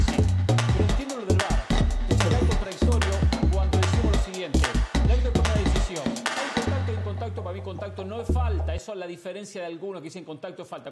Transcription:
0.08 cross-stick medium
0.08 closed hi-hat medium
0.08 high tom medium
0.13 closed hi-hat soft
0.18 0.46 F#2 loud
0.18 kick loud
0.18 closed hi-hat soft
0.23 closed hi-hat soft
0.28 closed hi-hat soft
0.49 0.76 A#2 loud
0.49 cross-stick soft
0.49 closed hi-hat medium
0.59 clap loud
0.69 kick loud
0.69 cross-stick soft
0.69 closed hi-hat soft
0.79 0.87 F#2 loud
0.89 0.98 F#1 medium
0.89 cross-stick soft
0.89 closed hi-hat medium
1.10 closed hi-hat medium
1.30 1.38 F#2 loud
1.30 closed hi-hat medium
1.40 clap loud
1.50 1.58 F#1 medium
1.50 closed hi-hat soft
1.70 2.08 D#1 medium
1.70 cross-stick soft
1.70 closed hi-hat medium
1.70 high tom medium
1.73 cross-stick soft
1.75 cross-stick soft
1.78 kick loud
1.78 cross-stick medium
1.91 closed hi-hat soft
2.11 2.38 G#2 loud
2.11 kick medium
2.11 cross-stick soft
2.11 closed hi-hat medium
2.21 clap loud
2.26 closed hi-hat soft
2.31 kick loud
2.31 cross-stick medium
2.41 2.50 D#2 loud
2.51 2.60 D#1 medium
2.51 cross-stick medium
2.51 closed hi-hat medium
2.72 closed hi-hat soft
2.82 3.30 D#2 medium
2.82 high tom medium
2.92 closed hi-hat medium
3.02 clap loud
3.12 closed hi-hat soft
3.22 kick loud
3.33 cross-stick medium
3.33 closed hi-hat medium
3.33 high tom medium
3.43 3.70 C#2 loud
3.43 kick loud
3.53 closed hi-hat soft
3.73 4.01 F#2 loud
3.73 cross-stick soft
3.73 closed hi-hat medium
3.83 clap loud
3.93 kick loud
3.93 cross-stick medium
3.93 closed hi-hat soft
4.04 4.12 C#2 loud
4.14 4.22 G#1 medium
4.14 cross-stick medium
4.14 closed hi-hat medium
4.34 closed hi-hat medium
4.54 4.62 C#2 loud
4.54 closed hi-hat medium
4.57 closed hi-hat soft
4.59 closed hi-hat soft
4.62 clap loud
4.62 closed hi-hat soft
4.74 4.83 G#1 medium
4.74 closed hi-hat medium
4.95 5.32 B1 medium
4.95 cross-stick medium
4.95 closed hi-hat medium
4.95 high tom medium
5.05 kick loud
5.35 5.63 D#2 loud
5.35 kick medium
5.35 cross-stick soft
5.35 closed hi-hat medium
5.45 clap loud
5.56 kick loud
5.56 closed hi-hat soft
5.66 5.74 B1 loud
5.66 cross-stick medium
5.76 5.84 F#1 medium
5.76 cross-stick medium
5.76 closed hi-hat medium
5.96 closed hi-hat medium
6.06 high tom medium
6.16 closed hi-hat medium
6.26 clap loud
6.37 closed hi-hat medium
6.57 cross-stick medium
6.57 high tom medium
6.62 closed hi-hat medium
6.67 8.27 F#2 medium
6.77 closed hi-hat soft
6.97 closed hi-hat medium
7.18 closed hi-hat soft
7.38 closed hi-hat medium
7.58 closed hi-hat medium
7.78 closed hi-hat medium
7.99 closed hi-hat soft
8.19 closed hi-hat medium
8.29 8.78 D#2 medium
8.39 closed hi-hat soft
8.60 closed hi-hat medium

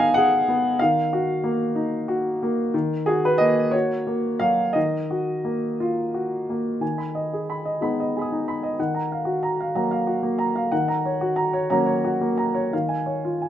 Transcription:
0.00 0.74 D#3 medium
0.00 0.48 B3 soft
0.00 0.35 D#4 medium
0.00 0.17 G#4 medium
0.00 0.81 B4 medium
0.00 0.81 D#5 medium
0.00 0.14 F5 medium
0.00 0.81 G#5 loud
0.14 0.67 G#4 medium
0.14 0.79 F#5 medium
0.48 0.80 B3 medium
0.79 2.71 D#3 medium
0.79 2.40 F5 medium
1.13 1.63 F#4 medium
1.44 1.95 A#3 soft
1.75 2.27 D#4 soft
2.08 2.60 F#4 medium
2.43 2.74 A#3 soft
2.74 4.72 D#3 medium
3.06 3.61 F#4 soft
3.06 3.23 G#4 medium
3.25 3.41 B4 medium
3.38 3.94 A#3 medium
3.38 3.72 D#5 medium
3.71 4.27 F#4 soft
3.71 4.40 C#5 medium
4.07 4.62 A#3 soft
4.40 4.75 F#3 soft
4.40 4.75 F5 medium
4.73 6.77 D#3 medium
4.73 5.77 D#5 medium
5.10 5.65 F#4 soft
5.44 5.99 A#3 soft
5.80 6.34 F4 soft
6.14 6.69 F#4 soft
6.50 6.82 A#3 soft
6.81 7.77 D#3 soft
6.81 7.08 G#5 soft
6.98 7.24 B5 soft
7.15 7.41 D#5 soft
7.33 7.59 G#4 soft
7.50 7.75 B5 soft
7.65 7.91 D#5 soft
7.81 8.74 G#3 soft
7.81 8.75 B3 soft
7.81 8.30 D#4 soft
7.81 8.07 B5 soft
8.00 8.24 D#5 soft
8.16 8.41 G#4 soft
8.16 8.76 G#5 soft
8.16 8.46 B5 soft
8.21 8.78 D#6 soft
8.32 8.57 D#4 soft
8.48 8.73 B5 soft
8.63 8.79 D#5 soft
8.79 9.73 D#3 soft
8.79 9.05 F#5 soft
8.94 9.20 A#5 soft
9.12 9.37 F5 soft
9.25 9.52 F#4 soft
9.43 9.68 A#5 soft
9.60 9.85 F5 soft
9.75 10.68 F#3 soft
9.75 10.21 A#3 soft
9.75 10.01 A#5 soft
9.91 10.17 F5 soft
10.07 10.33 F#4 soft
10.22 10.49 A#3 soft
10.39 10.65 A#5 soft
10.56 10.72 F5 medium
10.72 11.67 D#3 medium
10.72 10.98 F#5 medium
10.88 11.14 A#5 soft
11.05 11.31 C#5 medium
11.21 11.47 F#4 medium
11.36 11.63 A#5 medium
11.53 11.80 C#5 medium
11.70 12.68 F#3 soft
11.70 12.20 A#3 soft
11.70 12.69 C#4 soft
11.70 11.97 A#5 medium
11.86 12.13 C#5 medium
12.04 12.31 F#4 medium
12.21 12.48 A#3 soft
12.38 12.65 A#5 soft
12.54 12.72 C#5 medium
12.73 13.49 D#3 soft
12.73 13.01 F5 soft
12.89 13.17 G#5 soft
13.06 13.35 C#5 soft
13.25 13.49 F4 soft
13.42 13.49 G#5 soft

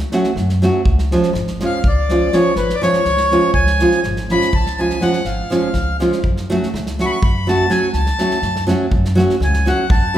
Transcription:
0.12 0.30 F#3 medium
0.12 0.30 A3 medium
0.12 0.30 C#4 medium
0.12 0.30 F#4 medium
0.12 snare soft
0.24 snare soft
0.36 0.66 F#2 medium
0.36 snare soft
0.49 snare soft
0.62 0.79 F#3 medium
0.62 0.80 A3 medium
0.62 0.80 C#4 medium
0.62 0.80 F#4 medium
0.62 snare soft
0.85 1.15 C#2 medium
0.85 kick medium
0.99 snare soft
1.11 1.29 F3 medium
1.11 1.30 G#3 medium
1.11 1.30 C#4 medium
1.11 1.30 F4 medium
1.11 snare soft
1.23 snare soft
1.33 1.64 G#1 loud
1.33 snare soft
1.47 snare soft
1.60 1.78 F3 medium
1.60 1.79 G#3 soft
1.60 1.79 C#4 soft
1.60 1.79 F4 medium
1.60 snare soft
1.65 1.88 F5 medium
1.84 2.27 C#2 medium
1.84 kick medium
1.88 2.36 D5 medium
2.09 2.27 F3 soft
2.09 2.27 G#3 soft
2.09 2.27 C#4 medium
2.09 2.27 F4 medium
2.09 snare soft
2.33 2.50 F3 medium
2.33 2.50 G#3 soft
2.33 2.50 C#4 medium
2.33 2.51 F4 medium
2.33 2.55 C#5 medium
2.33 snare soft
2.56 2.72 G#1 medium
2.56 2.76 B4 medium
2.56 snare soft
2.69 snare soft
2.74 2.82 D5 medium
2.81 2.99 F3 medium
2.81 2.99 G#3 medium
2.81 2.99 C#4 soft
2.81 3.00 F4 medium
2.81 3.51 C#5 medium
2.81 snare soft
2.93 snare soft
3.05 3.35 C#2 medium
3.05 snare soft
3.17 snare soft
3.31 3.49 F3 medium
3.31 3.49 G#3 medium
3.31 3.49 C#4 soft
3.31 3.49 F4 medium
3.31 snare soft
3.54 3.84 C#2 medium
3.54 4.00 G#5 medium
3.54 kick medium
3.67 snare soft
3.79 3.98 F3 medium
3.79 3.98 G#3 medium
3.79 3.98 C#4 medium
3.79 3.99 F4 medium
3.79 snare soft
3.92 snare soft
4.03 4.34 G#1 medium
4.03 snare soft
4.16 snare soft
4.29 4.47 F3 soft
4.29 4.48 G#3 medium
4.29 4.48 C#4 medium
4.29 4.48 F4 medium
4.29 4.55 B5 medium
4.29 snare soft
4.42 snare soft
4.53 4.96 C#2 medium
4.53 4.80 A5 medium
4.53 kick medium
4.66 snare soft
4.78 4.95 F3 soft
4.78 4.96 G#3 soft
4.78 4.96 C#4 medium
4.78 4.96 F4 medium
4.78 5.03 G#5 medium
4.90 snare soft
5.00 5.18 F3 soft
5.00 5.19 G#3 medium
5.00 5.19 C#4 soft
5.00 5.19 F4 medium
5.00 5.26 F#5 medium
5.00 snare soft
5.13 snare soft
5.24 5.40 G#1 medium
5.24 5.97 F5 medium
5.24 snare soft
5.50 5.68 F3 medium
5.50 5.68 G#3 medium
5.50 5.68 C#4 medium
5.50 5.69 F4 medium
5.50 snare soft
5.74 6.04 C#2 medium
5.74 kick soft
5.74 snare soft
6.00 6.17 F3 medium
6.00 6.18 G#3 medium
6.00 6.18 C#4 medium
6.00 6.18 F4 medium
6.00 snare soft
6.12 snare soft
6.24 6.54 F#2 medium
6.24 kick medium
6.37 snare soft
6.50 6.67 F#3 medium
6.50 6.67 A3 medium
6.50 6.68 C#4 medium
6.50 6.68 F#4 medium
6.50 snare soft
6.63 snare soft
6.74 7.03 C#2 loud
6.74 snare soft
6.86 snare soft
6.99 7.16 F#3 medium
6.99 7.16 A3 medium
6.99 7.17 C#4 soft
6.99 7.17 F#4 medium
6.99 7.06 C#6 medium
6.99 snare soft
7.06 7.11 B5 medium
7.12 7.22 C#6 medium
7.22 7.65 F#2 medium
7.22 7.48 B5 medium
7.22 kick medium
7.47 7.64 F#3 medium
7.47 7.64 A3 soft
7.47 7.65 C#4 soft
7.47 7.65 F#4 medium
7.47 7.72 A5 medium
7.47 snare soft
7.70 7.87 F#3 medium
7.70 7.87 A3 medium
7.70 7.88 C#4 soft
7.70 7.88 F#4 medium
7.70 7.92 G#5 medium
7.70 snare soft
7.93 8.09 C#2 medium
7.93 8.65 A5 medium
7.93 snare soft
8.06 snare soft
8.19 8.36 F#3 medium
8.19 8.36 A3 medium
8.19 8.37 C#4 medium
8.19 8.37 F#4 medium
8.19 snare soft
8.31 snare soft
8.42 8.72 F#2 medium
8.42 snare soft
8.56 snare soft
8.67 8.85 F#3 medium
8.67 8.85 A3 medium
8.67 8.85 C#4 medium
8.67 8.86 F#4 medium
8.67 snare soft
8.91 9.21 F#2 medium
8.91 kick medium
9.05 snare soft
9.15 9.34 F#3 medium
9.15 9.34 A3 medium
9.15 9.35 C#4 medium
9.15 9.35 F#4 medium
9.15 snare soft
9.30 snare soft
9.40 9.70 C#2 loud
9.40 9.67 G#5 medium
9.40 snare soft
9.54 snare soft
9.66 9.83 F#3 medium
9.66 9.84 A3 medium
9.66 9.84 C#4 medium
9.66 9.84 F#4 medium
9.66 9.89 F#5 medium
9.66 snare soft
9.90 10.18 F#2 medium
9.90 10.16 A5 medium
9.90 kick loud
10.14 10.18 F#3 soft
10.14 10.18 A3 medium
10.14 10.18 C#4 soft

